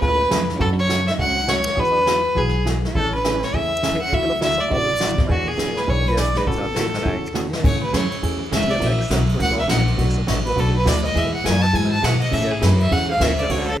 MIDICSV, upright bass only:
0, 0, Header, 1, 3, 480
1, 0, Start_track
1, 0, Key_signature, 3, "major"
1, 0, Tempo, 292826
1, 993, Time_signature, 4, 2, 24, 8
1, 22577, End_track
2, 0, Start_track
2, 0, Title_t, "Upright bass"
2, 0, Program_c, 0, 32
2, 30, Note_on_c, 0, 38, 87
2, 440, Note_off_c, 0, 38, 0
2, 514, Note_on_c, 0, 41, 82
2, 922, Note_off_c, 0, 41, 0
2, 983, Note_on_c, 0, 42, 90
2, 1756, Note_off_c, 0, 42, 0
2, 1955, Note_on_c, 0, 37, 85
2, 2723, Note_off_c, 0, 37, 0
2, 2913, Note_on_c, 0, 40, 82
2, 3682, Note_off_c, 0, 40, 0
2, 3882, Note_on_c, 0, 35, 84
2, 4648, Note_off_c, 0, 35, 0
2, 4844, Note_on_c, 0, 33, 90
2, 5609, Note_off_c, 0, 33, 0
2, 5795, Note_on_c, 0, 40, 83
2, 6564, Note_off_c, 0, 40, 0
2, 6763, Note_on_c, 0, 38, 94
2, 7529, Note_off_c, 0, 38, 0
2, 7729, Note_on_c, 0, 33, 85
2, 8493, Note_off_c, 0, 33, 0
2, 8678, Note_on_c, 0, 40, 91
2, 9447, Note_off_c, 0, 40, 0
2, 9639, Note_on_c, 0, 35, 85
2, 10408, Note_off_c, 0, 35, 0
2, 10608, Note_on_c, 0, 33, 88
2, 11373, Note_off_c, 0, 33, 0
2, 11567, Note_on_c, 0, 40, 86
2, 12333, Note_off_c, 0, 40, 0
2, 12529, Note_on_c, 0, 45, 85
2, 12991, Note_off_c, 0, 45, 0
2, 13007, Note_on_c, 0, 42, 86
2, 13278, Note_off_c, 0, 42, 0
2, 13491, Note_on_c, 0, 40, 89
2, 13952, Note_off_c, 0, 40, 0
2, 13967, Note_on_c, 0, 37, 98
2, 14430, Note_off_c, 0, 37, 0
2, 14445, Note_on_c, 0, 34, 86
2, 14909, Note_off_c, 0, 34, 0
2, 14925, Note_on_c, 0, 35, 88
2, 15389, Note_off_c, 0, 35, 0
2, 15409, Note_on_c, 0, 37, 94
2, 15871, Note_off_c, 0, 37, 0
2, 15893, Note_on_c, 0, 34, 99
2, 16353, Note_off_c, 0, 34, 0
2, 16363, Note_on_c, 0, 35, 85
2, 16828, Note_off_c, 0, 35, 0
2, 16842, Note_on_c, 0, 33, 89
2, 17307, Note_off_c, 0, 33, 0
2, 17336, Note_on_c, 0, 35, 92
2, 17794, Note_off_c, 0, 35, 0
2, 17803, Note_on_c, 0, 38, 101
2, 18268, Note_off_c, 0, 38, 0
2, 18286, Note_on_c, 0, 40, 88
2, 18749, Note_off_c, 0, 40, 0
2, 18768, Note_on_c, 0, 42, 94
2, 19230, Note_off_c, 0, 42, 0
2, 19248, Note_on_c, 0, 44, 91
2, 19710, Note_off_c, 0, 44, 0
2, 19728, Note_on_c, 0, 47, 96
2, 20190, Note_off_c, 0, 47, 0
2, 20204, Note_on_c, 0, 45, 87
2, 20667, Note_off_c, 0, 45, 0
2, 20690, Note_on_c, 0, 42, 91
2, 21150, Note_off_c, 0, 42, 0
2, 21169, Note_on_c, 0, 40, 90
2, 21629, Note_off_c, 0, 40, 0
2, 21646, Note_on_c, 0, 38, 96
2, 22108, Note_off_c, 0, 38, 0
2, 22127, Note_on_c, 0, 37, 88
2, 22577, Note_off_c, 0, 37, 0
2, 22577, End_track
3, 0, Start_track
3, 0, Title_t, "Muted upright bass strokes"
3, 13300, Note_on_c, 9, 29, 40
3, 13464, Note_off_c, 9, 29, 0
3, 22577, End_track
0, 0, End_of_file